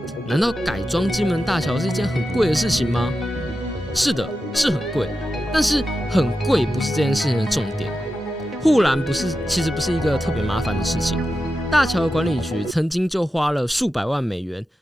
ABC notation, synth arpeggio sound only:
X:1
M:4/4
L:1/16
Q:1/4=113
K:E
V:1 name="Synth arpeggio sound" clef=bass
D,, B,, F,, B,, F, D,, B,, F,, B,, F, D,, B,, F,, B,, F, D,, | B,, F,, B,, F, D,, B,, F,, B,, F, D,, A,, B,, F,, D,, B,, A,, | G, G,, D B,, G, G, G,, D B,, G, G, G,, D B,, G, G, | G,, D B,, G, G, G,, D B,, G, G, G,, D B,, G, G, G,, |
B, G,, E, E, E,, B, G,, E, E, E,, B, G,, E, E, E,, B, | G,, E, E, E,, B, G,, E, E, E,, B, E, B,, G,, E,, B,, B,, |]